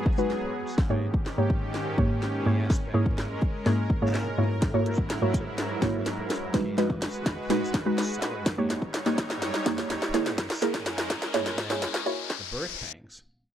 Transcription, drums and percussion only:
0.06 kick loud
0.30 snare medium
0.78 kick loud
0.78 snare medium
1.14 kick medium
1.26 snare medium
1.50 kick medium
1.74 snare medium
1.98 kick loud
2.22 snare medium
2.70 kick loud
2.70 snare medium
3.06 kick medium
3.18 snare medium
3.42 kick medium
3.66 snare medium
3.90 kick loud
4.14 snare medium
4.62 kick loud
4.62 snare medium
4.62 closed hi-hat loud
4.86 closed hi-hat medium
4.98 kick medium
5.10 snare medium
5.10 closed hi-hat medium
5.34 kick medium
5.34 closed hi-hat medium
5.58 snare medium
5.58 closed hi-hat medium
5.82 kick loud
5.82 snare medium
5.82 closed hi-hat medium
6.06 snare medium
6.06 closed hi-hat medium
6.30 snare medium
6.30 closed hi-hat medium
6.54 kick loud
6.54 snare medium
6.54 closed hi-hat loud
6.78 snare medium
6.78 closed hi-hat medium
6.90 kick medium
7.02 snare medium
7.02 closed hi-hat medium
7.26 kick medium
7.26 snare medium
7.26 closed hi-hat medium
7.50 snare medium
7.50 closed hi-hat medium
7.74 kick loud
7.74 snare medium
7.74 closed hi-hat medium
7.98 snare medium
7.98 closed hi-hat medium
8.22 snare medium
8.22 closed hi-hat medium
8.46 kick loud
8.46 snare medium
8.46 closed hi-hat loud
8.70 snare medium
8.70 closed hi-hat medium
8.82 kick medium
8.94 snare loud
8.94 closed hi-hat medium
9.06 snare loud
9.18 kick medium
9.18 snare loud
9.18 closed hi-hat medium
9.30 snare loud
9.42 snare loud
9.42 closed hi-hat medium
9.54 snare loud
9.66 kick loud
9.66 snare loud
9.66 closed hi-hat medium
9.78 snare loud
9.90 snare loud
9.90 closed hi-hat medium
10.02 snare loud
10.14 snare loud
10.14 closed hi-hat medium
10.26 snare loud
10.38 kick loud
10.38 snare loud
10.38 closed hi-hat loud
10.50 snare loud
10.62 snare loud
10.62 closed hi-hat medium
10.74 kick medium
10.74 snare loud
10.86 snare loud
10.86 closed hi-hat medium
10.98 snare loud
11.10 kick medium
11.10 snare loud
11.10 closed hi-hat medium
11.22 snare loud
11.34 snare loud
11.34 closed hi-hat medium
11.46 snare loud
11.58 kick loud
11.58 snare loud
11.58 closed hi-hat medium
11.70 snare loud
11.82 snare loud
11.82 closed hi-hat medium
11.94 snare loud
12.06 open hi-hat medium
12.30 kick loud
12.30 snare medium

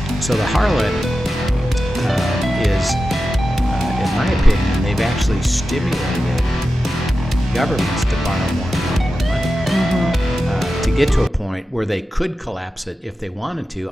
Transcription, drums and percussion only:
0.09 ride medium
0.32 snare loud
0.32 ride medium
0.55 kick loud
0.55 ride medium
0.80 ride medium
1.03 ride medium
1.26 snare loud
1.26 ride medium
1.48 kick medium
1.48 ride medium
1.72 kick medium
1.72 ride medium
1.95 snare soft
1.95 ride medium
2.18 snare loud
2.18 ride medium
2.41 ride medium
2.64 kick loud
2.64 ride medium
2.89 ride medium
3.11 snare loud
3.11 ride medium
3.34 kick medium
3.34 ride medium
3.58 kick medium
3.58 ride medium
3.81 snare soft
3.81 ride medium
4.05 snare medium
4.17 high tom medium
4.27 mid tom medium
4.39 floor tom medium
4.50 ride medium
4.74 ride medium
4.98 snare loud
4.98 ride medium
5.21 kick medium
5.21 ride medium
5.45 kick medium
5.45 ride medium
5.69 ride medium
5.93 snare medium
5.93 ride medium
6.15 ride medium
6.38 kick loud
6.38 ride medium
6.62 ride medium
6.85 snare loud
6.85 ride medium
7.09 kick medium
7.09 ride medium
7.31 kick medium
7.31 ride medium
7.55 snare soft
7.55 ride medium
7.79 snare loud
7.79 ride medium
8.02 kick medium
8.02 ride medium
8.25 ride medium
8.48 ride medium
8.73 snare loud
8.73 ride medium
8.84 snare soft
8.96 kick medium
8.96 ride medium
9.20 kick medium
9.20 ride medium
9.43 snare soft
9.43 ride medium
9.67 snare loud
9.67 ride medium
9.91 ride medium
10.14 kick loud
10.14 ride medium
10.38 ride medium
10.62 snare loud
10.62 ride medium
10.74 snare soft
10.84 kick medium
10.84 ride medium
11.08 kick medium
11.08 ride medium

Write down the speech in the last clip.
so the harlot um, is, uh, in my opinion, they've actually stimulated governments to borrow more and more and more money Mhm. Uh, to get to a point where they could collapse it if they wanted to.